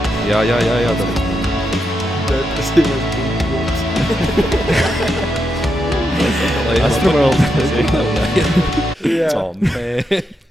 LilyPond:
<<
  \new Staff \with { instrumentName = "Analog synth pad" } { \time 4/4 \key a \major \tempo 4 = 107 << { <a' fis'' cis'''>1~ | <a' fis'' cis'''>1 | <b' gis'' d'''>1 | <a' fis'' cis'''>1 | } \\ { e''1~ | e''1~ | e''1 | d''1 | } >> }
  \new Staff \with { instrumentName = "Lead electric guitar" } { \time 4/4 \key a \major e''2 cis''4 a'4 | cis''8 e''2. r8 | e''2 d''4 b'4 | cis''8 d''2. r8 | }
  \new Staff \with { instrumentName = "Overdriven electric guitar" } { \time 4/4 \key a \major <a, e a cis' e'>2~ <a, e a cis' e'>8 <a, e a cis' e'>8 <a, e a cis' e'>4 | <a, e a cis' e'>2~ <a, e a cis' e'>8 <a, e a cis' e'>8 <a, e a cis' e'>4 | <e b d' gis'>2~ <e b d' gis'>8 <e b d' gis'>8 <e b d' gis'>4 | <d fis a d' fis'>2~ <d fis a d' fis'>8 <d fis a d' fis'>8 <d fis a d' fis'>4 | }
  \new Staff \with { instrumentName = "Overdriven electric guitar" } { \time 4/4 \key a \major <a, e a cis' e'>2~ <a, e a cis' e'>8 <a, e a cis' e'>8 <a, e a cis' e'>4 | <a, e a cis' e'>2~ <a, e a cis' e'>8 <a, e a cis' e'>8 <a, e a cis' e'>4 | <e b d' gis'>2~ <e b d' gis'>8 <e b d' gis'>8 <e b d' gis'>4 | <d fis a d' fis'>2~ <d fis a d' fis'>8 <d fis a d' fis'>8 <d fis a d' fis'>4 | }
  \new Staff \with { instrumentName = "Picked electric bass" } { \clef bass \time 4/4 \key a \major a,,8 a,,8 a,,8 a,,8 fis,,4 fis,8 fis,8 | a,,8 a,,8 a,,8 a,,8 e,4 a,,8 e,,8 | e,,8 e,,8 e,,8 e,,8 d,4 d,8 cis,8 | d,8 d,8 d,8 d,8 a,4 d,8 a,,8 | }
  \new DrumStaff \with { instrumentName = "Drums" } \drummode { \time 4/4 <bd cymr>8 cymr8 <cymr sn>8 cymr8 <bd cymr>8 <bd cymr>8 <cymr sn>8 cymr8 | <bd cymr>8 cymr8 <cymr sn>8 cymr8 <bd cymr>8 <bd cymr>8 <cymr sn>8 cymr8 | <bd cymr>8 cymr8 <cymr sn>8 cymr8 <bd cymr>8 <bd cymr>8 <cymr sn>8 cymr8 | <bd cymr>8 cymr8 <cymr sn>8 cymr8 <bd cymr>8 <bd cymr>8 <cymr sn>8 cymr8 | }
>>